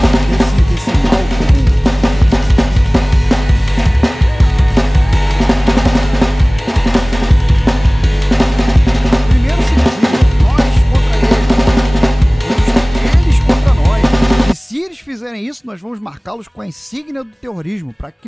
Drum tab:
RD |xxx-x-x-x-x-x-x-|xxxxx-x-xx-xx-xx|x-x-x-x-x-xxx-x-|xxxxx-x-x-x-x-xx|
SD |ooooo----o-oo-oo|----o-o--o--o---|o---o----o--o---|----o------ooooo|
BD |------o---------|o-o-----o--o--o-|--o---o---o---o-|o-o---o---------|

RD |xxx-x-x-x-x-x-x-|xxxxx-x-x-x-x-x-|x-x-x-x-x-x-x-xx|xxxxx-x-x-x-x-xx|
SD |ooooo----o-oo-oo|----o------ooooo|-oooo----o-oo-oo|----o------ooooo|
BD |------o---------|o-o---o---------|o-----o---------|o-o---o---------|

RD |xxx-x-x-x-x-x-x-|xxxxx-x-x-xxxxxx|
SD |ooooo----o-oo-oo|----o-----oooooo|
BD |------o---------|o-o---o---------|